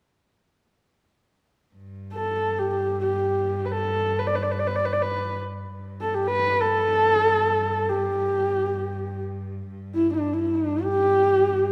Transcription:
1.75 cello G2
2.14 horsehead fiddle A4
2.59 horsehead fiddle G4
3.01 horsehead fiddle G4
3.65 horsehead fiddle B4
3.72 horsehead fiddle A4
4.19 horsehead fiddle B4
4.27 horsehead fiddle D5
4.35 horsehead fiddle B4
4.43 horsehead fiddle D5
4.52 horsehead fiddle B4
4.59 horsehead fiddle D5
4.67 horsehead fiddle B4
4.76 horsehead fiddle D5
4.85 horsehead fiddle B4
4.93 horsehead fiddle D5
5.02 horsehead fiddle B4
5.73 cello G2
6.01 horsehead fiddle A4
6.14 horsehead fiddle G4
6.27 horsehead fiddle B4
6.61 horsehead fiddle A4
7.89 horsehead fiddle G4
9.69 cello G2
9.95 horsehead fiddle E4
10.13 horsehead fiddle D4
10.33 horsehead fiddle E4
10.55 horsehead fiddle D4
10.83 horsehead fiddle G4

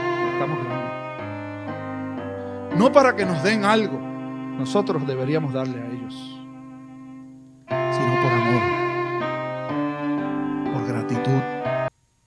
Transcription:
Already playing: nylon-string guitar C3 D#3, cello F4
0.23 nylon-string guitar D#3 C4
0.70 nylon-string guitar C4, cello D#4
1.18 nylon-string guitar G#2, cello D4
1.66 nylon-string guitar D#3 C4, cello C4
2.17 nylon-string guitar G2, cello B3
2.24 cello C4
2.32 cello B3
2.71 nylon-string guitar F3 D4
3.21 nylon-string guitar C3 D#3 C4
3.26 cello C4
7.68 nylon-string guitar C3, cello F4
8.22 nylon-string guitar D#3
8.71 nylon-string guitar D#4
9.20 nylon-string guitar C4, cello D#4
9.69 nylon-string guitar D3, cello D4
10.18 nylon-string guitar G3, cello C4
10.66 cello B3, nylon-string guitar G4
11.14 nylon-string guitar B3, cello D4
11.63 nylon-string guitar C3, cello D#4

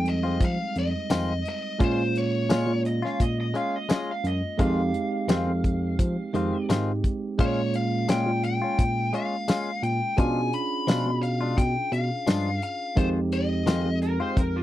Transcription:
Already playing: tine electric piano F2 G3 G#3 C4 D#4
0.05 lead electric guitar D#5, closed hi-hat
0.23 clean electric guitar G#3 C4 F4
0.40 tine electric piano F3, kick, closed hi-hat
0.45 lead electric guitar F5
0.76 tine electric piano F2, lead electric guitar D#5, closed hi-hat
1.10 tine electric piano F2, clean electric guitar D#3 G#3 C4 F4, snare, closed hi-hat, tambourine
1.45 lead electric guitar D#5, closed hi-hat
1.79 tine electric piano A#2 G#3 A#3 C#4 F4, clean electric guitar G#3 C#4 F4, kick, closed hi-hat
1.84 lead electric guitar C5
2.15 lead electric guitar C#5, closed hi-hat
2.49 tine electric piano A#2, clean electric guitar G#3 C#4 F4, snare, closed hi-hat, tambourine
2.67 tine electric piano A#2
2.85 electric slide guitar D#5, closed hi-hat
3.02 clean electric guitar C#4 F4, electric slide guitar F5, snare
3.20 tine electric piano A#2, electric slide guitar D#5, kick, closed hi-hat
3.41 electric slide guitar D#5
3.54 clean electric guitar G#3 C#4 F4, electric slide guitar F5, closed hi-hat
3.76 electric slide guitar D#5
3.89 clean electric guitar G#3 C#4 F4, electric slide guitar D#5, snare, closed hi-hat, tambourine
4.11 electric slide guitar F5
4.24 tine electric piano F#2, electric slide guitar D#5, closed hi-hat
4.58 tine electric piano F2 G#3 C4 D#4 G4, clean electric guitar D#3 G#3 C4 F4, electric slide guitar F5, kick, closed hi-hat
4.94 closed hi-hat
5.28 tine electric piano F2, clean electric guitar D#3 G#3 C4 F4, snare, closed hi-hat, tambourine
5.47 tine electric piano F2
5.64 kick, closed hi-hat
5.99 tine electric piano F3, kick, closed hi-hat
6.33 tine electric piano F2 G#3 C4 D#4 G4, clean electric guitar D#3 G#3 C4 F4, closed hi-hat
6.69 tine electric piano G#2, clean electric guitar D#3 G#3 C4 F4, snare, closed hi-hat, tambourine
7.04 kick, closed hi-hat
7.38 tine electric piano A#2 G#3 A#3 C#4 F4, clean electric guitar G#3 C#4 F4, lead electric guitar C#5, kick, closed hi-hat
7.74 lead electric guitar F5, closed hi-hat
8.09 tine electric piano A#2, clean electric guitar G#3 C#4 F4, lead electric guitar G5, snare, closed hi-hat, tambourine
8.27 tine electric piano A#2
8.44 lead electric guitar G5, closed hi-hat
8.62 clean electric guitar C#4 F4
8.79 tine electric piano A#2, kick, closed hi-hat
9.13 clean electric guitar G#3 C#4 F4, lead electric guitar F5, closed hi-hat
9.48 clean electric guitar G#3 C#4 F4, snare, closed hi-hat, tambourine
9.83 tine electric piano A#2, lead electric guitar G5, closed hi-hat
10.17 tine electric piano B2 C#4 D4 F4 G#4, clean electric guitar F3 G#3 D4 F4, lead electric guitar G#5, kick, closed hi-hat
10.53 lead electric guitar B5, closed hi-hat
10.87 tine electric piano B2, clean electric guitar F3 G#3 D4 F4, snare, closed hi-hat, tambourine
11.06 tine electric piano B2
11.23 lead electric guitar F5, closed hi-hat
11.41 clean electric guitar G#3 D4 F4
11.58 tine electric piano B2, lead electric guitar G5, kick, closed hi-hat
11.92 tine electric piano B2, lead electric guitar F5, closed hi-hat
12.27 tine electric piano G2, clean electric guitar F3 G#3 D4 F4, snare, closed hi-hat, tambourine
12.62 lead electric guitar F5, closed hi-hat
12.96 tine electric piano F2 G#3 C4 D#4 G4, clean electric guitar D#3 G#3 C4 F4, lead electric guitar C5, kick, closed hi-hat
13.32 lead electric guitar D#5, closed hi-hat
13.66 tine electric piano F2, clean electric guitar D#3 G#3 C4 F4, snare, closed hi-hat, tambourine
13.85 tine electric piano F2
14.02 electric slide guitar A#4, closed hi-hat
14.20 clean electric guitar G#3 C4 F4, electric slide guitar C5
14.37 tine electric piano F2, electric slide guitar A#4, kick, closed hi-hat
14.56 electric slide guitar F4

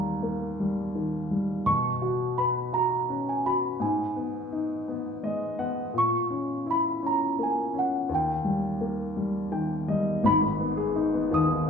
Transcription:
Already playing: grand piano D#2 G3, celesta A#5
0.23 grand piano A#3
0.60 grand piano G3
0.95 grand piano D#3
1.31 grand piano G3
1.66 grand piano B2, celesta C#6
2.02 grand piano F#4
2.38 grand piano B4, celesta B5
2.73 grand piano F#4, celesta A#5
3.10 grand piano C#4
3.29 celesta G#5
3.45 grand piano F#4, celesta B5
3.80 grand piano G#2, celesta G#5
4.16 grand piano B3
4.52 grand piano D#4
4.88 grand piano B3
5.23 grand piano G#3 D#5
5.59 grand piano B3 F#5
5.94 grand piano A#2
5.98 celesta C#6
6.30 grand piano C#4
6.66 grand piano E4
6.71 celesta B5
7.03 grand piano C#4, celesta A#5
7.39 grand piano A#3
7.43 celesta G#5
7.74 grand piano C#4
7.79 celesta F#5
8.09 grand piano D#2
8.14 celesta G5
8.44 grand piano G3
8.81 grand piano A#3
9.17 grand piano G3
9.51 grand piano D#3 G5
9.88 grand piano G3 D#5
10.24 grand piano G#1 G#2, celesta B5
10.42 grand piano D#3
10.60 grand piano B3
10.77 grand piano G#4
10.96 grand piano D#4
11.14 grand piano B3
11.31 grand piano D#2 D#3, celesta D#6
11.49 grand piano D#3

